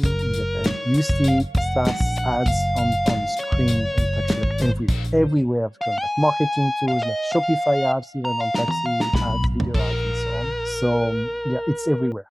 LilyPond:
<<
  \new Staff \with { instrumentName = "Lead electric guitar" } { \time 4/4 \key bes \minor \tempo 4 = 99 bes'4 des''8 des''8 f''8 ges''4 ges''8 | f''8 f''8 f''8 des''2 c''8 | r4. f''16 aes''4. f''16 ees''8 | f''4 r8 bes''16 f''16 bes''16 bes''16 f''16 bes''16 ces'''8 r8 |
bes'1 | }
  \new Staff \with { instrumentName = "Fingered electric bass" } { \clef bass \time 4/4 \key bes \minor ges,,4. r16 ges,,8. f,,8. bes,,8. | ges,,4.~ ges,,16 ges,,8. ges,,8. aes,,8. | bes,,8. r2. r16 | r2. ces,16 ces,8. |
bes,,1 | }
  \new DrumStaff \with { instrumentName = "Drums" } \drummode { \time 4/4 <hh bd>16 hh16 hh8 <hh sn>8 hh16 bd16 hh16 hh16 <hh bd>8 <hh sn>16 bd16 hh8 | <hh bd>8 hh16 hh16 <hh sn>8 hh16 bd16 hh8 <hh bd>8 <hh sn>16 bd16 <hh sn>8 | <cymc hh bd>16 hh8. r4 r4 r4 | r4 r4 sn16 tommh8 sn16 <bd sn>8 bd16 tomfh16 |
<cymc bd>4 r4 r4 r4 | }
>>